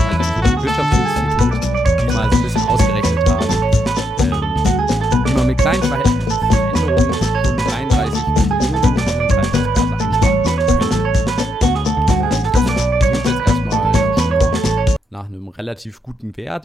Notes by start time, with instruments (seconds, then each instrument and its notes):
Already playing: trumpet E4, clean electric guitar C#5
0.11 fingered electric bass E2, clean electric guitar B4, cross-stick
0.18 steel-string acoustic guitar C#4, trumpet E4, clean electric guitar A4
0.23 closed hi-hat, shekere
0.36 fingered electric bass A1, shekere
0.42 fingered electric bass D2, steel-string acoustic guitar B3, trumpet F#4, clean electric guitar F#4, kick, cross-stick
0.46 shekere
0.57 clean electric guitar G#4, shekere
0.67 steel-string acoustic guitar A3, trumpet A4, clean electric guitar A4, closed hi-hat
0.82 fingered electric bass D3, shekere
0.91 steel-string acoustic guitar A3, clean electric guitar F#4, kick, cross-stick, high conga, shekere
1.05 clean electric guitar G#4, shekere
1.16 fingered electric bass D2, steel-string acoustic guitar C#4, cross-stick, closed hi-hat, muted conga, low conga
1.28 clean electric guitar A4, shekere
1.39 fingered electric bass B1, steel-string acoustic guitar B3, clean electric guitar B4, kick, muted conga, shekere
1.51 steel-string acoustic guitar A3, clean electric guitar D5, shekere
1.62 fingered electric bass B1, cross-stick, closed hi-hat, muted conga, high conga, shekere
1.75 clean electric guitar D5, shekere
1.85 fingered electric bass E2, clean electric guitar C#5, kick, shekere
1.98 fingered electric bass B1, cross-stick, shekere
2.08 steel-string acoustic guitar B3, clean electric guitar B4, closed hi-hat, high conga, low conga, shekere
2.22 fingered electric bass B1, clean electric guitar B4, shekere
2.32 fingered electric bass A1, steel-string acoustic guitar B3, clean electric guitar B4, kick, snare, crash, shekere
2.56 steel-string acoustic guitar A3, clean electric guitar A4, muted conga, shekere
2.68 fingered electric bass A1, clean electric guitar A4, snare
2.79 steel-string acoustic guitar A3, clean electric guitar C#5, kick, snare, high conga, shekere
3.03 fingered electric bass E2, steel-string acoustic guitar C#4, clean electric guitar B4, snare, muted conga, shekere
3.17 clean electric guitar C#5
3.26 steel-string acoustic guitar B3, kick, shekere
3.38 steel-string acoustic guitar A3, clean electric guitar A4, snare
3.49 fingered electric bass A1, clean electric guitar A4, snare, high conga, shekere
3.62 clean electric guitar C#5
3.73 kick, snare, high conga, shekere
3.86 clean electric guitar B4, snare
3.96 steel-string acoustic guitar C#4, clean electric guitar A4, snare, shekere
4.18 fingered electric bass D2, steel-string acoustic guitar B3, muted clean electric guitar stroke, kick, snare, shekere
4.32 clean electric guitar G#4, snare
4.42 clean electric guitar A4, muted conga
4.56 fingered electric bass D2, snare
4.65 steel-string acoustic guitar A3, clean electric guitar F#4, kick, snare, high conga, shekere
4.79 clean electric guitar G#4
4.88 fingered electric bass A1, steel-string acoustic guitar C#4, snare, muted conga, shekere
5.01 clean electric guitar A4, snare
5.11 fingered electric bass B1, steel-string acoustic guitar B3, clean electric guitar B4, kick, muted conga, high conga, shekere
5.25 steel-string acoustic guitar A3, clean electric guitar D5, snare
5.35 fingered electric bass B1, snare
5.59 clean electric guitar C#5, kick, high conga, shekere
5.72 snare
5.82 steel-string acoustic guitar B3, clean electric guitar B4, snare, low conga, shekere
5.95 clean electric guitar B4
6.04 fingered electric bass A1, steel-string acoustic guitar B3, clean electric guitar B4, kick, snare, shekere
6.19 snare
6.27 steel-string acoustic guitar A3, clean electric guitar A4, muted conga, shekere
6.42 fingered electric bass A1, clean electric guitar A4
6.50 steel-string acoustic guitar A3, clean electric guitar C#5, kick, snare, high conga, shekere
6.73 fingered electric bass E2, steel-string acoustic guitar C#4, clean electric guitar B4, snare, muted conga, shekere
6.88 clean electric guitar C#5
6.97 steel-string acoustic guitar B3, kick, shekere
7.09 steel-string acoustic guitar A3, clean electric guitar A4, snare
7.21 fingered electric bass A1, clean electric guitar A4, snare, high conga, shekere
7.35 clean electric guitar C#5
7.44 kick, high conga, shekere
7.58 clean electric guitar B4, snare
7.66 steel-string acoustic guitar C#4, clean electric guitar A4, snare, shekere
7.90 fingered electric bass D2, steel-string acoustic guitar B3, clean electric guitar F#4, kick, snare, shekere
8.04 clean electric guitar G#4, snare
8.13 steel-string acoustic guitar A3, clean electric guitar A4, shekere
8.27 fingered electric bass D2
8.36 steel-string acoustic guitar A3, muted clean electric guitar stroke, kick, snare, high conga, shekere
8.51 clean electric guitar G#4
8.59 fingered electric bass C2, steel-string acoustic guitar C#4, snare, muted conga, shekere
8.74 clean electric guitar A4, snare
8.83 fingered electric bass B1, steel-string acoustic guitar B3, clean electric guitar B4, kick, muted conga, high conga, shekere
8.96 steel-string acoustic guitar A3, clean electric guitar D5, snare
9.06 fingered electric bass E1, snare, shekere
9.20 clean electric guitar D5
9.29 fingered electric bass F#1, clean electric guitar C#5, kick, high conga, shekere
9.43 snare
9.52 fingered electric bass G#1, steel-string acoustic guitar B3, clean electric guitar B4, snare, low conga, shekere
9.65 clean electric guitar B4
9.76 fingered electric bass A1, steel-string acoustic guitar B3, clean electric guitar B4, kick, snare, shekere
9.98 steel-string acoustic guitar A3, clean electric guitar A4, muted conga, shekere
10.10 fingered electric bass A1, clean electric guitar A4, snare
10.22 steel-string acoustic guitar A3, clean electric guitar C#5, kick, snare, high conga, shekere
10.44 fingered electric bass E2, steel-string acoustic guitar C#4, clean electric guitar B4, snare, shekere
10.58 clean electric guitar C#5, snare
10.68 steel-string acoustic guitar B3, kick, shekere
10.81 steel-string acoustic guitar A3, clean electric guitar A4, snare
10.91 fingered electric bass A1, clean electric guitar A4, snare, high conga, shekere
11.05 clean electric guitar C#5
11.15 kick, snare, high conga, shekere
11.27 clean electric guitar B4, snare
11.38 steel-string acoustic guitar C#4, clean electric guitar A4, snare, shekere
11.61 fingered electric bass D2, steel-string acoustic guitar B3, clean electric guitar F#4, kick, snare, shekere
11.75 clean electric guitar G#4, snare
11.85 steel-string acoustic guitar A3, clean electric guitar A4, muted conga, shekere
11.97 fingered electric bass D2
12.08 steel-string acoustic guitar A3, clean electric guitar F#4, kick, snare, high conga, shekere
12.23 clean electric guitar G#4
12.31 fingered electric bass A1, steel-string acoustic guitar C#4, snare, shekere
12.43 clean electric guitar A4, snare
12.54 fingered electric bass B1, steel-string acoustic guitar B3, clean electric guitar B4, kick, muted conga, high conga, shekere
12.66 steel-string acoustic guitar A3, clean electric guitar D5, snare
12.76 fingered electric bass B1, snare, shekere
12.92 clean electric guitar D5
13.01 clean electric guitar C#5, kick, high conga, shekere
13.13 snare
13.25 steel-string acoustic guitar B3, clean electric guitar B4, snare, low conga, shekere
13.40 clean electric guitar B4
13.47 fingered electric bass A1, steel-string acoustic guitar B3, clean electric guitar B4, kick, snare, shekere
13.71 steel-string acoustic guitar A3, clean electric guitar A4, muted conga, shekere
13.83 fingered electric bass A1, clean electric guitar A4
13.94 steel-string acoustic guitar A3, clean electric guitar C#5, kick, snare, high conga, shekere
14.17 fingered electric bass E2, steel-string acoustic guitar C#4, clean electric guitar B4, snare, muted conga, shekere
14.31 clean electric guitar C#5
14.40 muted steel-string acoustic guitar stroke, kick, shekere
14.53 steel-string acoustic guitar A3, clean electric guitar A4, snare
14.64 fingered electric bass A1, clean electric guitar A4, snare, high conga, shekere
14.77 clean electric guitar C#5
14.87 kick, snare, high conga, shekere